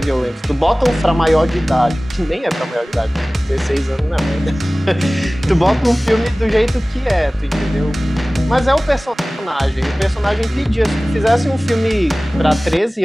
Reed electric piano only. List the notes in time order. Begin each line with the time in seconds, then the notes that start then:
0.87 D#3 G#3 B3 D#4
1.69 D#3 F#3 B3 D#4
4.19 D#3 G#3 C#4 D#4
5.02 E3 G#3 B3 C#4
7.53 D#3 G#3 B3 D#4
8.36 D#3 F#3 B3 D#4
10.87 D#3 G#3 C#4 D#4
12.34 E3 G#3 B3 C#4